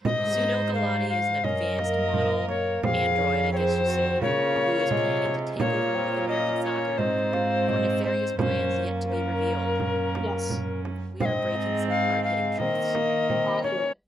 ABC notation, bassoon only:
X:1
M:4/4
L:1/8
Q:1/4=86
K:Abmix
V:1 name="Bassoon"
z4 D B,3 | C D C2 B,2 A,2 | B, C D2 E F E z | B,6- B, z |
C A,3 C B, C D |]